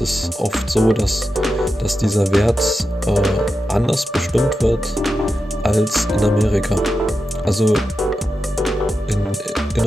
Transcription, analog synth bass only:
0.00 0.21 F1 medium
0.23 0.31 F2 medium
0.54 0.67 C2 medium
0.77 0.89 G1 medium
0.99 1.33 G1 loud
1.36 1.66 G1 medium
1.67 2.01 G1 medium
2.03 2.11 G2 medium
2.35 2.47 D2 medium
2.57 2.70 A#1 medium
2.80 3.14 A#1 loud
3.16 3.46 A#1 medium
3.48 3.81 A#1 medium
3.84 3.92 A#2 medium
4.15 4.28 F2 medium
4.38 4.50 A#1 medium
4.60 4.94 D#1 loud
4.97 5.27 D#1 medium
5.28 5.62 D#1 medium
5.64 5.72 D#2 medium
5.96 6.16 A#1 loud
6.18 6.30 D#1 medium
6.41 6.75 F1 loud
6.77 7.07 F1 medium
7.08 7.42 F1 medium
7.45 7.53 F2 medium
7.76 7.88 C2 medium
7.99 8.11 G1 medium
8.21 8.55 G1 loud
8.58 8.87 G1 medium
8.89 9.23 G1 medium
9.25 9.33 G2 medium
9.57 9.69 D2 medium
9.79 9.84 A#1 medium

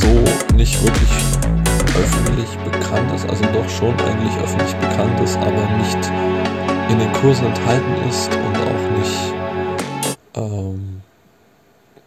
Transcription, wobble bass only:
0.00 0.25 F#2 loud
0.49 0.94 F#1 loud
1.42 1.78 A1 medium
1.80 2.01 F#1 loud
2.03 2.24 A1 loud
2.26 2.34 F#1 loud
9.80 10.16 F#1 medium

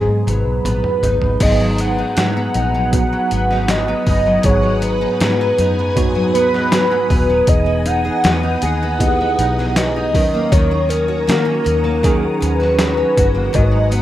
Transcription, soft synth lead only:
0.00 0.26 G#4 medium
0.28 1.44 B4 loud
1.42 1.82 D#5 loud
1.81 2.56 F#5 loud
2.57 3.71 F#5 loud
3.70 4.07 D#5 loud
4.08 4.47 D#5 loud
4.45 4.84 C#5 loud
4.83 6.33 B4 loud
6.34 7.50 B4 loud
7.49 7.87 D#5 medium
7.86 8.62 F#5 loud
8.63 9.79 F#5 loud
9.77 10.53 D#5 loud
10.52 10.91 C#5 loud
10.90 12.43 A#4 loud
12.42 13.57 B4 loud
13.55 13.95 D#5 medium
13.94 14.02 F#5 loud

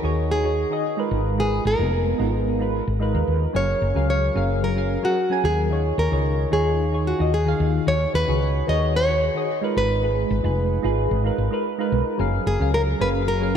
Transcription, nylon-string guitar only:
0.00 0.31 A#4 loud
0.31 1.39 G#4 medium
1.40 1.67 G#4 loud
1.67 2.39 A#4 medium
2.39 2.70 G#4 medium
3.56 4.09 C#5 medium
4.10 4.64 C#5 medium
4.64 5.02 A#4 medium
5.05 5.46 F#4 medium
5.45 5.99 G#4 medium
5.99 6.53 A#4 medium
6.53 7.03 G#4 medium
7.07 7.32 F#4 medium
7.34 7.72 G#4 medium
7.88 8.15 C#5 loud
8.15 8.69 B4 loud
8.69 8.96 D#5 medium
8.96 9.77 C#5 loud
9.78 11.89 B4 medium
12.47 12.72 G#4 medium
12.74 12.81 A#4 loud
13.01 13.09 B4 medium
13.28 13.53 A#4 loud

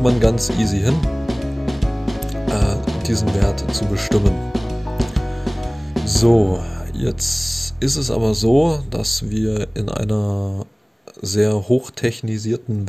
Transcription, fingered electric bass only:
0.00 0.24 G#1 medium
0.24 0.58 F#1 loud
0.64 0.97 D#2 medium
1.04 1.25 C#2 loud
1.29 1.41 B1 medium
1.43 1.76 C#2 medium
1.82 2.16 G#1 loud
2.22 2.56 G#1 medium
2.62 2.83 C#2 loud
2.87 2.99 D#2 medium
3.02 3.36 E2 medium
3.42 3.77 C#2 loud
3.83 4.06 A1 loud
4.11 4.24 A#1 medium
4.26 4.50 B1 loud
4.54 4.67 A1 medium
4.70 5.09 G#1 loud
5.16 5.66 F#1 loud
5.64 5.92 D2 medium
5.97 6.13 D#2 medium
6.16 10.11 E1 loud

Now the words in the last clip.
man ganz easy hin, äh, diesen Wert zu bestimmen. So, Jetzt ist es aber so, dass wir in einer sehr hochtechnisierten